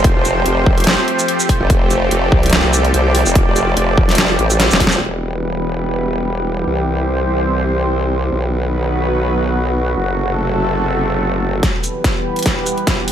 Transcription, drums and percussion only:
0.04 kick, closed hi-hat
0.25 closed hi-hat, shaker
0.46 closed hi-hat
0.66 kick
0.78 closed hi-hat
0.80 closed hi-hat
0.84 snare, closed hi-hat
0.87 closed hi-hat
1.08 closed hi-hat
1.19 closed hi-hat, shaker
1.28 closed hi-hat
1.40 shaker
1.49 kick, open hi-hat
1.70 kick, closed hi-hat
1.91 closed hi-hat, shaker
2.11 closed hi-hat
2.32 kick
2.43 closed hi-hat
2.46 closed hi-hat
2.50 snare, closed hi-hat
2.53 closed hi-hat
2.73 closed hi-hat, shaker
2.85 closed hi-hat
2.94 closed hi-hat
3.15 open hi-hat
3.26 shaker
3.35 kick, closed hi-hat
3.56 closed hi-hat, shaker
3.77 closed hi-hat
3.98 kick
4.09 snare, closed hi-hat
4.11 closed hi-hat
4.15 snare, closed hi-hat
4.18 closed hi-hat
4.39 closed hi-hat
4.50 closed hi-hat, shaker
4.60 snare, closed hi-hat
4.71 snare, shaker
4.80 kick, open hi-hat
4.87 snare
4.92 shaker
11.63 kick, snare, closed hi-hat
11.84 closed hi-hat, shaker
12.04 kick, snare, closed hi-hat
12.36 closed hi-hat
12.39 closed hi-hat
12.43 snare, closed hi-hat
12.46 kick, closed hi-hat
12.66 closed hi-hat, shaker
12.78 closed hi-hat
12.87 kick, snare, closed hi-hat
13.08 open hi-hat

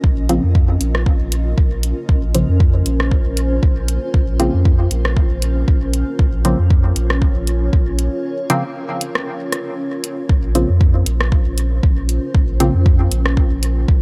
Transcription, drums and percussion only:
0.04 kick
0.29 closed hi-hat
0.55 kick
0.81 closed hi-hat
0.95 cross-stick
1.06 kick
1.32 closed hi-hat
1.58 kick
1.83 closed hi-hat
2.09 kick
2.35 closed hi-hat
2.60 kick
2.86 closed hi-hat
3.00 cross-stick
3.11 kick
3.37 closed hi-hat
3.63 kick
3.88 closed hi-hat
4.14 kick
4.40 closed hi-hat
4.65 kick
4.91 closed hi-hat
5.05 cross-stick
5.17 kick
5.42 closed hi-hat
5.68 kick
5.93 closed hi-hat
6.19 kick
6.45 closed hi-hat
6.70 kick
6.96 closed hi-hat
7.10 cross-stick
7.22 kick
7.47 closed hi-hat
7.73 kick
7.99 closed hi-hat
8.50 closed hi-hat
9.01 closed hi-hat
9.15 cross-stick
9.52 cross-stick, closed hi-hat
10.04 closed hi-hat
10.29 kick
10.55 closed hi-hat
10.81 kick
11.06 closed hi-hat
11.21 cross-stick
11.32 kick
11.58 closed hi-hat
11.83 kick
12.09 closed hi-hat
12.35 kick
12.60 closed hi-hat
12.86 kick
13.12 closed hi-hat
13.26 cross-stick
13.37 kick
13.63 closed hi-hat
13.88 kick

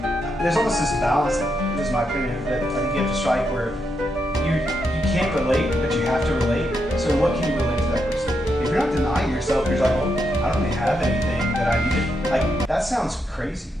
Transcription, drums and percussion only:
4.35 kick, cross-stick, ride
4.68 cross-stick, ride
4.84 kick, ride
5.03 kick, ride
5.21 cross-stick
5.37 ride
5.53 kick, cross-stick, ride
5.72 kick, ride
5.90 cross-stick
6.06 ride
6.22 kick, ride
6.41 kick, cross-stick, ride
6.74 cross-stick, ride
6.91 kick, ride
7.09 kick, cross-stick, ride
7.43 cross-stick, ride
7.59 kick, ride
7.78 kick, ride
7.96 cross-stick
8.12 ride
8.28 kick, cross-stick, ride
8.47 kick, ride
8.64 cross-stick
8.80 ride
8.97 kick, ride
9.16 kick, cross-stick, ride
9.49 cross-stick, ride
9.66 kick, ride
9.85 kick, cross-stick, ride
10.18 cross-stick, ride
10.34 kick, ride
10.53 kick, ride
10.71 cross-stick
10.87 ride
11.03 kick, cross-stick, ride
11.22 kick, ride
11.39 cross-stick
11.56 ride
11.72 kick, ride
11.91 kick, cross-stick, ride
12.25 cross-stick, ride
12.41 kick, ride
12.60 kick, cross-stick, ride

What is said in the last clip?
there's almost this balance. That, this is my opinion that I think you have to strike where you you can't relate, but you have to relate. So in what can you relate to that person? If you're not denying yourself because you're like, well, I don't really have anything that I needed. Like that sounds crazy.